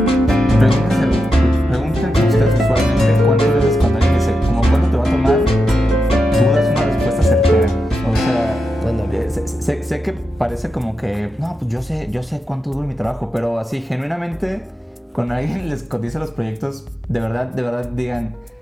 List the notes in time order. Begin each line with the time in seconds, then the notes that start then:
Already playing: D2 D3 G3 C4 F4
0.06 C4, cross-stick, closed hi-hat
0.28 A1 G3 C4 D4 F4, kick, closed hi-hat
0.49 A1 A2, kick, closed hi-hat
0.68 A1, cross-stick, closed hi-hat
0.90 G3 C4 F4, closed hi-hat
1.11 kick, closed hi-hat
1.32 D2 D3 F3 C4 E4, kick, cross-stick, closed hi-hat
1.52 closed hi-hat
1.73 closed hi-hat
1.94 G4, kick, closed hi-hat
2.14 A1 A2 F3 C4 E4 F4, kick, cross-stick, closed hi-hat
2.33 A1 A4, closed hi-hat
2.46 C5
2.55 closed hi-hat
2.60 E5
2.75 D2 G3 C#4 F4 D5, kick, cross-stick, closed hi-hat
2.96 A1 A2 C#5, kick, closed hi-hat
3.17 A#4, closed hi-hat
3.39 G3 C#4 F4 A4, cross-stick, closed hi-hat
3.59 G#4, kick, closed hi-hat
3.80 E2 G4, kick, closed hi-hat
4.01 E2 G3 C#4 F4, cross-stick, closed hi-hat
4.21 closed hi-hat
4.41 A1, kick, closed hi-hat
4.62 D2 D3 F3 C4 E4, kick, cross-stick, closed hi-hat
4.83 closed hi-hat
5.04 F3 C4 E4, closed hi-hat
5.25 G#4, kick, closed hi-hat
5.46 A1 A2 A4, kick, cross-stick, closed hi-hat
5.67 A1 F3 C4 E4 A#4, closed hi-hat
5.88 C5, closed hi-hat
6.10 D2 G3 C#4 F4 D5, kick, cross-stick, closed hi-hat
6.32 A1 A2 C#5, kick, closed hi-hat
6.54 D5, closed hi-hat
6.76 G3 C#4 F4 E5, cross-stick, closed hi-hat
6.98 D5, kick, closed hi-hat
7.21 E2 C#5, kick, closed hi-hat
7.43 E2 G3 C#4 F4, cross-stick, closed hi-hat
7.48 A4
7.67 closed hi-hat
7.90 A1 F3 C4 E4, kick, closed hi-hat
8.13 D2 D3 F3, kick, crash
8.17 C4 E4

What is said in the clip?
pregúntense, pregúntense ustedes usualmente cuántas veces cuando alguien le dice, como cuánto te va a tomar, tú das una respuesta certera. O sea, eh, sé, sé- sé que parece como que, no, pues yo sé, yo sé cuánto dura mi trabajo, pero así, genuinamente, cuando alguien les cotiza los proyectos, de verdad, de verdad digan,